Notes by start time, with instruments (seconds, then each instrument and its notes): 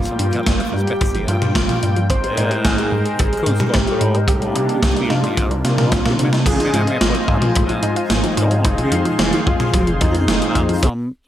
Already playing: analog synth pad G3 A#3 G5, analog synth lead F4
0.05 synth arpeggio sound F3, closed hi-hat
0.19 detuned saw bass G2, synth arpeggio sound D4, closed hi-hat
0.33 synth arpeggio sound F3, closed hi-hat
0.46 detuned saw bass G1, kick, snare, closed hi-hat
0.60 synth arpeggio sound F3, closed hi-hat
0.74 detuned saw bass G2, synth arpeggio sound D4, analog synth lead G4
0.87 synth arpeggio sound F4, closed hi-hat
1.01 detuned saw bass G1, synth arpeggio sound F3, kick, closed hi-hat
1.15 synth arpeggio sound F3, closed hi-hat
1.28 detuned saw bass G2, synth arpeggio sound F3, analog synth lead F4, closed hi-hat
1.42 synth arpeggio sound G3, closed hi-hat, mid tom
1.55 detuned saw bass G1, synth arpeggio sound F3, kick, snare, closed hi-hat
1.69 synth arpeggio sound F3, closed hi-hat, mid tom
1.83 detuned saw bass G2, synth arpeggio sound D4, closed hi-hat
1.96 detuned saw bass G2, synth arpeggio sound F3, closed hi-hat
2.10 detuned saw bass G#1, analog synth pad G#3 D#4 A#4 C5, synth arpeggio sound C4, analog synth lead C5, kick, closed hi-hat
2.24 synth arpeggio sound G3, closed hi-hat
2.37 detuned saw bass G#2, synth arpeggio sound D#4, closed hi-hat
2.51 synth arpeggio sound G4, closed hi-hat
2.65 detuned saw bass G#1, synth arpeggio sound G3, analog synth lead G#4, kick, snare, closed hi-hat
2.78 synth arpeggio sound G3, closed hi-hat
2.92 detuned saw bass G#2, synth arpeggio sound G3
3.05 synth arpeggio sound G#3, closed hi-hat
3.19 detuned saw bass G#1, synth arpeggio sound G3, kick, closed hi-hat
3.33 synth arpeggio sound G3, closed hi-hat
3.46 detuned saw bass G#2, synth arpeggio sound D#4, closed hi-hat
3.60 synth arpeggio sound G3, closed hi-hat, mid tom
3.73 detuned saw bass G#1, synth arpeggio sound C4, analog synth lead G4, kick, snare, closed hi-hat
3.87 synth arpeggio sound G3, closed hi-hat
4.01 detuned saw bass G#2, synth arpeggio sound D#4, closed hi-hat
4.15 detuned saw bass G#2, synth arpeggio sound G4, closed hi-hat
4.28 detuned saw bass C2, analog synth pad C3 G3 A#3 D4, synth arpeggio sound G3, analog synth lead G4, kick, closed hi-hat
4.42 synth arpeggio sound G3, closed hi-hat
4.55 detuned saw bass C3, synth arpeggio sound G3, closed hi-hat
4.69 synth arpeggio sound A#3, closed hi-hat
4.83 detuned saw bass C2, synth arpeggio sound G3, kick, snare, closed hi-hat
4.96 synth arpeggio sound G3, closed hi-hat
5.10 detuned saw bass C3, synth arpeggio sound D#4, analog synth lead F4, snare, closed hi-hat
5.24 synth arpeggio sound G3, closed hi-hat
5.37 detuned saw bass C2, synth arpeggio sound C4, kick, closed hi-hat
5.51 synth arpeggio sound G3, closed hi-hat
5.64 detuned saw bass C3, synth arpeggio sound G3, analog synth lead F4, snare, closed hi-hat
5.78 synth arpeggio sound A#3, snare, closed hi-hat, mid tom
5.92 detuned saw bass C2, synth arpeggio sound C4, kick, snare, closed hi-hat
6.05 synth arpeggio sound A#3, snare, closed hi-hat, mid tom
6.19 detuned saw bass C3, synth arpeggio sound C4, closed hi-hat
6.33 detuned saw bass C3, synth arpeggio sound D#4, snare, closed hi-hat
6.46 detuned saw bass G#1, synth arpeggio sound F3, analog polysynth F3 G#3 C4 D#4 F4, analog synth pad F4 C5 D#5 G#5, analog synth lead G#4, kick, closed hi-hat, crash
6.60 synth arpeggio sound F3, closed hi-hat
6.74 detuned saw bass G#2, synth arpeggio sound F3, closed hi-hat
6.87 analog polysynth F3 G#3 C4 D#4 F4, synth arpeggio sound G#3, closed hi-hat
7.01 detuned saw bass G#1, synth arpeggio sound F3, analog synth lead F4, snare, closed hi-hat
7.15 synth arpeggio sound F3, closed hi-hat
7.28 detuned saw bass G#2, analog polysynth F3 G#3 C4 D#4 F4, synth arpeggio sound D#4, kick
7.42 synth arpeggio sound F3, closed hi-hat, mid tom
7.55 detuned saw bass G#1, synth arpeggio sound C4, kick, closed hi-hat
7.69 synth arpeggio sound F3, closed hi-hat
7.83 detuned saw bass G#2, synth arpeggio sound D#4, closed hi-hat
7.96 synth arpeggio sound F4, closed hi-hat
8.10 detuned saw bass G#1, synth arpeggio sound F3, analog synth lead D#4, snare, closed hi-hat
8.24 synth arpeggio sound F3, closed hi-hat
8.37 detuned saw bass G#2, synth arpeggio sound F3, closed hi-hat
8.51 detuned saw bass G#2, synth arpeggio sound G#3, closed hi-hat
8.64 detuned saw bass F1, synth arpeggio sound F3, analog polysynth F3 G#3 C4 F4 G#4, analog synth lead D#4, analog synth pad G#4 C5 F5 C6, kick, closed hi-hat
8.78 synth arpeggio sound F3, closed hi-hat
8.92 detuned saw bass F2, synth arpeggio sound F4, closed hi-hat
9.05 synth arpeggio sound F3, analog polysynth F3 G#3 C4 F4 G#4, closed hi-hat
9.19 detuned saw bass F1, synth arpeggio sound C4, snare, closed hi-hat
9.33 synth arpeggio sound F3, closed hi-hat
9.46 detuned saw bass F2, analog polysynth F3 G#3 C4 F4 G#4, analog synth lead F4, synth arpeggio sound F4, kick
9.60 synth arpeggio sound G#4, closed hi-hat, mid tom
9.74 detuned saw bass F1, synth arpeggio sound F3, kick, closed hi-hat
9.87 synth arpeggio sound F3, closed hi-hat
10.01 detuned saw bass F2, synth arpeggio sound F3, analog synth lead D#4, kick, closed hi-hat
10.15 synth arpeggio sound G#3, closed hi-hat
10.28 detuned saw bass F1, synth arpeggio sound F3, snare, closed hi-hat
10.42 synth arpeggio sound F3, closed hi-hat
10.55 detuned saw bass F2, synth arpeggio sound F4, kick, closed hi-hat
10.69 detuned saw bass F2, synth arpeggio sound F3, closed hi-hat
10.83 detuned saw bass C2, analog polysynth G3 A#3 C4 D#4 G4, synth arpeggio sound C4, analog synth pad G4 D#5 A#5, analog synth lead A#4, kick, closed hi-hat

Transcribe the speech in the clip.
som du kallar det för spetsiga eh, kunskaper och, och, utbildningar. Och då, då menar jag mer på ett allmänt plan. Hur, hur, hur blir man som